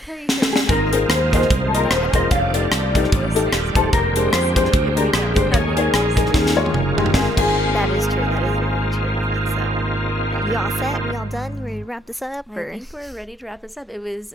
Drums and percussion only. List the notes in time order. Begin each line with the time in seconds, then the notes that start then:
0.29 snare
0.42 snare
0.56 snare
0.69 kick, closed hi-hat
0.93 closed hi-hat
1.10 cross-stick, closed hi-hat
1.33 kick, cross-stick, closed hi-hat
1.42 cross-stick
1.50 kick, closed hi-hat
1.75 closed hi-hat
1.91 cross-stick, closed hi-hat
2.13 kick, closed hi-hat
2.31 kick, closed hi-hat
2.54 closed hi-hat
2.72 cross-stick, closed hi-hat
2.95 kick, closed hi-hat
3.04 cross-stick
3.12 kick, closed hi-hat
3.36 closed hi-hat
3.53 cross-stick, closed hi-hat
3.75 kick, closed hi-hat
3.93 kick, closed hi-hat
4.16 closed hi-hat
4.33 cross-stick, closed hi-hat
4.56 kick, cross-stick, closed hi-hat
4.65 cross-stick
4.73 kick, closed hi-hat
4.97 closed hi-hat
5.14 cross-stick, closed hi-hat
5.36 kick, closed hi-hat
5.54 kick, closed hi-hat
5.77 closed hi-hat
5.94 cross-stick, closed hi-hat
6.17 kick, cross-stick, closed hi-hat
6.26 cross-stick
6.34 kick, snare
6.46 snare
6.66 high tom
6.74 mid tom
6.98 floor tom
7.06 floor tom
7.14 kick, snare
7.37 kick, crash